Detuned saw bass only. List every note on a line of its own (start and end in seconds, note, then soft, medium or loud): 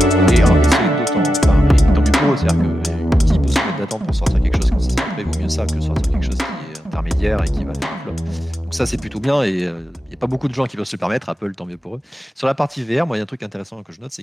0.00 0.30 F#2 loud
0.28 0.55 E2 medium
0.53 0.70 D2 medium
1.43 1.95 C#2 loud
1.96 2.13 C#2 medium
2.42 3.14 E2 loud
3.12 3.39 D#2 medium
3.38 3.54 C#2 medium
4.26 4.79 B1 loud
4.80 4.96 B1 medium
5.25 5.98 D#2 loud
5.96 6.24 C#2 medium
6.22 6.39 B1 medium
7.11 7.63 C#2 loud
7.65 7.81 C#2 medium
8.09 8.82 E2 loud
8.80 9.08 D#2 medium
9.06 9.23 C#2 medium
9.95 10.47 D2 loud
10.48 10.64 D2 medium
10.94 11.66 F#2 loud
11.64 11.92 E2 medium
11.90 12.07 D2 medium
12.61 12.78 A1 medium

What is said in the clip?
Pas. Et, et c'est d'autant, enfin, et, et tant mieux pour eux. C'est-à-dire que euh, s'ils peuvent se permettre d'attendre pour sortir quelque chose quand ça sera prêt, il vaut mieux ça que sortir quelque chose qui est intermédiaire et qui va faire un flop. Donc ça, c'est plutôt bien. Et euh, il n'y a pas beaucoup de gens qui peuvent se le permettre. Apple, tant mieux pour eux. Sur la partie VR, moi, il y a un truc intéressant que je note, c'est